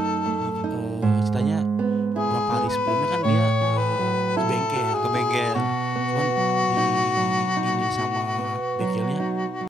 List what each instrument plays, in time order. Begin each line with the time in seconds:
Already playing: nylon-string guitar F#2 D#4, harmonica A4
0.26 nylon-string guitar A3
0.64 nylon-string guitar D#4
1.02 nylon-string guitar G#2
1.41 nylon-string guitar G#3
1.79 nylon-string guitar B3
2.14 nylon-string guitar E4, harmonica G#4
2.52 nylon-string guitar B3
2.68 harmonica B4
2.87 nylon-string guitar E4
3.22 nylon-string guitar A2, harmonica C#5
3.61 nylon-string guitar E3
3.78 harmonica B4
3.99 nylon-string guitar F#3
4.36 nylon-string guitar E4, harmonica A4
4.76 nylon-string guitar F#4
4.94 harmonica G#4
5.15 nylon-string guitar E4
5.54 nylon-string guitar B2, harmonica F#4
5.96 nylon-string guitar B3
6.37 nylon-string guitar F#3
6.77 nylon-string guitar D#4
7.17 nylon-string guitar F#3
7.57 nylon-string guitar D#4
7.98 nylon-string guitar B2
8.38 nylon-string guitar B3
8.80 nylon-string guitar F#3
9.20 nylon-string guitar D#4
9.61 nylon-string guitar F#3